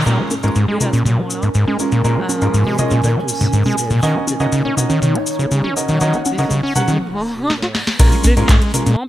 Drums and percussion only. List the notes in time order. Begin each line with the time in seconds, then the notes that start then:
0.06 crash, cabasa
0.30 high conga, cabasa
0.43 cabasa
0.55 cabasa
0.80 mid tom, cabasa
0.93 high conga, cabasa
1.05 mid tom, cabasa
1.30 cabasa
1.42 cabasa
1.54 cabasa
1.67 high conga
1.79 cabasa
1.92 cabasa
2.05 cabasa
2.29 high conga, cabasa
2.41 cabasa
2.54 cabasa
2.78 mid tom, cabasa
2.90 high conga, cabasa
3.03 cabasa
3.28 cabasa
3.41 mid tom, cabasa
3.53 cabasa
3.66 mid tom, high conga
3.78 cabasa
3.90 mid tom, cabasa
4.03 cabasa
4.27 high conga, cabasa
4.40 cabasa
4.52 cabasa
4.77 mid tom, cabasa
4.90 high conga, cabasa
5.02 mid tom, cabasa
5.26 cabasa
5.39 cabasa
5.51 cabasa
5.64 high conga
5.77 cabasa
5.88 cabasa
6.00 cabasa
6.13 cabasa
6.25 high conga, cabasa
6.38 cabasa
6.50 cabasa
6.76 mid tom, cabasa
6.88 high conga, cabasa
7.50 snare
7.62 snare
7.75 snare
7.87 snare
7.99 kick, closed hi-hat, crash, ride, cabasa
8.12 closed hi-hat, cabasa
8.24 kick, snare, open hi-hat, high conga, cabasa
8.37 closed hi-hat, cabasa
8.49 kick, clap, closed hi-hat, ride, cabasa
8.62 closed hi-hat
8.74 open hi-hat, mid tom, cabasa
8.86 closed hi-hat, high conga, cabasa